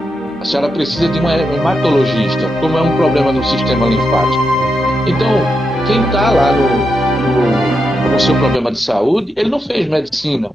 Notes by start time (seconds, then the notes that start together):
Already playing: G3 A#3 D#4 G4 A#4
0.95 C2 C3 G3 D#4 C5 D#5
1.25 C4 G4 C5
1.54 G3 D#4 C5 D#5
1.84 C4 G4 C5
2.14 C2 C3 G3 D#4 C5 D#5
2.45 C4 G4 C5
2.75 G3 D#4 C5 D#5 G5
3.08 C4 G4 C5
3.37 C2 C3 G3 D#4 C5 D#5 C6
3.68 C4 G4 C5
3.97 G3 D#4 C5 D#5
4.26 C4 G4 C5
4.55 C2 C3 G3 D#4 C5 D#5
4.85 C4 G4 C5
5.14 G3 D#4 C5 D#5 G#5
5.43 C4 G4 C5
5.72 C2 C3 D4 F4 B4 D5 G5
6.01 B3 D4 G4 B4
6.30 D4 F4 B4 D5
6.58 B3 D4 G4 B4
6.86 C2 C3 D4 F4 B4 D5
7.15 B3 D4 G4 B4
7.42 D4 F4 B4 D5 F5
7.70 B3 D4 G4 B4
7.98 C2 C3 G3 D#4 C5 D#5
8.26 C4 G4 C5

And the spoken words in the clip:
A senhora precisa de um hematologista, como é um problema no sistema linfático. Então, quem está lá no, no, com o seu problema de saúde, ele não fez medicina